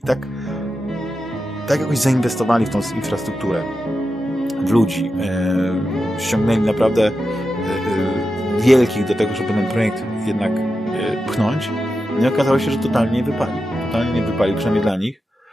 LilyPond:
<<
  \new Staff \with { instrumentName = "Cello" } { \time 6/8 \key cis \minor \tempo 4. = 48 gis4 e'8 dis'4 fis'8 | e'8 dis'4 cis'4. | cis'4 a'8 gis'4 b'8 | a'8 gis'4 fis'4. |
a4 fis'8 e'4 gis'8 | a4 fis'8 e'4 gis'8 | }
  \new Staff \with { instrumentName = "Grand piano" } { \clef bass \time 6/8 \key cis \minor cis,8 <e gis cis'>8 <e gis cis'>8 gis,8 <fis a bis>8 <fis a bis>8 | cis,8 <e gis cis'>8 <e gis cis'>8 <e gis cis'>8 <e gis cis'>8 <e gis cis'>8 | fis,8 <e a cis'>8 <e a cis'>8 cis,8 <eis b cis'>8 <eis b cis'>8 | fis,8 <fis a cis'>8 <fis a cis'>8 <fis a cis'>8 <fis a cis'>8 <fis a cis'>8 |
a,8 <fis a cis'>8 <fis a cis'>8 gis,8 <gis b e'>8 <gis b e'>8 | fis,8 <dis a dis'>8 <dis a dis'>8 e,8 <e gis cis'>8 <e gis cis'>8 | }
>>